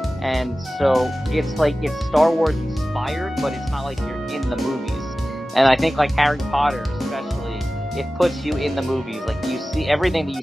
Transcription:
0.00 1.27 F#3 medium
0.00 1.27 C#4 medium
0.00 1.28 E4 medium
0.00 1.27 A4 medium
0.00 1.27 A#4 medium
0.00 tambourine medium
0.04 0.28 F#1 loud
0.04 kick loud
0.04 closed hi-hat medium
0.34 kick medium
0.34 closed hi-hat medium
0.34 tambourine soft
0.50 0.61 F#1 medium
0.64 1.22 F#5 loud
0.64 closed hi-hat medium
0.64 tambourine soft
0.80 0.92 F#2 loud
0.95 1.26 F#1 medium
0.95 snare loud
0.95 closed hi-hat medium
0.95 tambourine medium
1.11 snare soft
1.25 1.49 B1 medium
1.25 1.98 G#3 medium
1.25 1.98 D#4 medium
1.25 1.98 F#4 medium
1.25 1.98 B4 medium
1.25 kick loud
1.25 closed hi-hat medium
1.25 tambourine soft
1.42 snare soft
1.56 1.91 B1 loud
1.56 closed hi-hat medium
1.87 2.43 C#5 loud
1.87 closed hi-hat medium
1.87 tambourine soft
2.01 2.13 A#1 medium
2.01 kick medium
2.16 3.03 G#3 medium
2.16 3.03 D#4 medium
2.16 3.03 F#4 medium
2.16 3.04 B4 medium
2.16 snare loud
2.16 closed hi-hat medium
2.16 tambourine loud
2.46 2.70 B1 loud
2.46 kick loud
2.46 closed hi-hat medium
2.46 tambourine medium
2.76 3.00 G#1 medium
2.76 3.09 D#5 loud
2.76 kick medium
2.76 closed hi-hat medium
2.76 tambourine soft
3.07 3.37 D#2 medium
3.07 3.68 F#5 loud
3.07 closed hi-hat medium
3.07 tambourine soft
3.37 3.67 C#2 medium
3.37 snare loud
3.37 closed hi-hat medium
3.37 tambourine medium
3.53 snare soft
3.67 3.91 B1 medium
3.67 kick loud
3.67 open hi-hat medium
3.67 tambourine soft
3.97 4.21 A#1 loud
3.97 4.41 G#3 medium
3.97 4.41 C#4 medium
3.97 4.41 F4 medium
3.97 4.42 A#4 medium
3.97 4.41 D#5 loud
3.97 kick loud
3.97 closed hi-hat medium
3.97 tambourine soft
4.28 snare soft
4.28 closed hi-hat medium
4.43 4.55 A#1 medium
4.43 4.58 B4 medium
4.43 kick medium
4.57 5.45 G#3 medium
4.57 5.45 C#4 medium
4.57 5.45 F4 medium
4.57 5.45 A#4 medium
4.57 4.92 A#4 medium
4.57 snare loud
4.57 closed hi-hat medium
4.57 tambourine medium
4.88 5.12 A#1 medium
4.88 6.11 C#5 medium
4.88 kick loud
4.88 closed hi-hat medium
4.88 tambourine soft
5.19 5.42 A#2 loud
5.19 kick medium
5.19 closed hi-hat medium
5.19 tambourine soft
5.49 closed hi-hat medium
5.49 tambourine soft
5.64 5.76 A#1 medium
5.79 6.09 C#2 medium
5.79 snare loud
5.79 closed hi-hat medium
5.79 tambourine medium
6.09 6.33 B1 medium
6.09 kick medium
6.09 closed hi-hat medium
6.09 tambourine medium
6.25 snare soft
6.39 6.75 A#1 loud
6.39 6.83 G#3 medium
6.39 6.83 C#4 medium
6.39 6.83 F4 medium
6.39 6.83 A#4 medium
6.39 6.83 D#5 loud
6.39 kick loud
6.39 closed hi-hat medium
6.39 tambourine soft
6.70 closed hi-hat medium
6.85 6.97 G#1 medium
6.85 7.04 B4 medium
6.85 kick medium
7.00 7.87 G#3 medium
7.00 7.87 C#4 medium
7.00 7.87 F4 medium
7.00 7.88 A#4 medium
7.00 7.26 C#5 loud
7.00 snare loud
7.00 closed hi-hat medium
7.00 tambourine medium
7.25 7.35 E5 medium
7.31 7.61 A#1 loud
7.31 8.53 F5 loud
7.31 kick loud
7.31 closed hi-hat medium
7.31 tambourine medium
7.61 7.84 G#1 loud
7.61 kick medium
7.61 closed hi-hat medium
7.61 tambourine soft
7.91 8.15 D#2 medium
7.91 closed hi-hat medium
7.91 tambourine soft
8.21 8.45 C#2 medium
8.21 snare loud
8.21 closed hi-hat medium
8.21 tambourine medium
8.37 snare soft
8.51 8.99 F#1 medium
8.51 9.24 F#3 medium
8.51 9.24 C#4 medium
8.51 9.25 E4 medium
8.51 9.25 A#4 loud
8.51 kick loud
8.51 tambourine medium
8.51 crash medium
8.67 snare soft
8.82 closed hi-hat medium
8.82 tambourine soft
9.13 9.69 D#5 loud
9.13 closed hi-hat medium
9.28 9.39 F#1 medium
9.28 kick medium
9.28 snare soft
9.42 10.29 F#3 medium
9.42 10.29 C#4 medium
9.42 10.29 E4 medium
9.42 10.29 A#4 medium
9.42 snare loud
9.42 closed hi-hat medium
9.42 tambourine medium
9.73 9.97 F#1 medium
9.73 kick loud
9.73 closed hi-hat medium
9.73 tambourine medium
10.03 10.27 F#2 loud
10.03 kick loud
10.03 closed hi-hat medium
10.03 tambourine soft
10.34 10.40 F#5 loud
10.34 closed hi-hat medium
10.34 tambourine soft

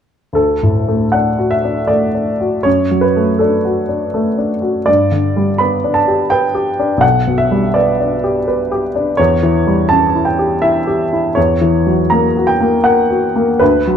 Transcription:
0.33 2.60 D2 soft
0.33 1.13 A4 medium
0.63 1.04 A2 soft
0.88 1.29 A3 soft
1.12 1.55 D4 soft
1.12 1.51 F#5 soft
1.39 1.80 F#4 soft
1.51 1.89 E5 medium
1.64 2.05 D4 soft
1.87 2.31 A3 soft
1.87 2.65 D5 medium
2.15 2.56 D4 soft
2.40 2.66 F#4 soft
2.63 4.83 F#2 soft
2.63 3.02 C#5 medium
2.91 3.31 F#3 soft
3.01 3.39 B4 medium
3.16 3.56 A3 soft
3.39 3.80 D4 soft
3.39 4.50 A4 soft
3.65 4.04 F#4 soft
3.89 4.28 D4 soft
4.14 4.53 A3 soft
4.38 4.78 D4 soft
4.62 4.87 F#4 soft
4.86 6.99 G2 soft
4.86 5.60 D5 medium
5.12 5.51 D3 soft
5.36 5.75 G3 soft
5.58 5.98 B3 soft
5.58 5.95 B5 medium
5.84 6.22 D4 soft
5.94 6.30 A5 medium
6.08 6.45 G4 soft
6.30 6.69 B4 soft
6.30 7.02 G5 medium
6.54 6.93 G4 soft
6.79 7.03 D4 soft
6.97 9.12 B1 soft
6.97 7.38 F#5 medium
7.27 7.66 B2 soft
7.38 7.75 E5 medium
7.51 7.89 G3 soft
7.74 8.13 B3 soft
7.74 8.82 D5 medium
8.01 8.38 D4 soft
8.24 8.62 G4 soft
8.48 8.86 B4 soft
8.72 9.10 G4 soft
8.96 9.19 D4 soft
9.17 11.33 E2 soft
9.17 9.90 C#5 medium
9.43 9.81 E3 soft
9.67 10.05 G3 soft
9.89 10.29 C#4 soft
9.89 10.26 A5 medium
10.16 10.54 E4 soft
10.25 10.62 G5 soft
10.39 10.78 G4 soft
10.62 11.02 E4 soft
10.62 11.36 E5 medium
10.87 11.27 G4 soft
11.13 11.37 E4 soft
11.35 13.56 E2 soft
11.35 12.10 C#5 medium
11.61 12.01 E3 soft
11.87 12.26 F#3 soft
12.10 12.51 A#3 soft
12.10 12.47 A#5 medium
12.37 12.75 F#4 soft
12.47 12.84 G5 medium
12.60 13.00 A#3 soft
12.84 13.25 A#4 soft
12.84 13.60 F#5 medium
13.11 13.51 F#4 soft
13.36 13.61 A#3 soft
13.59 13.96 D2 soft
13.59 13.96 B4 medium
13.87 13.96 F#3 soft

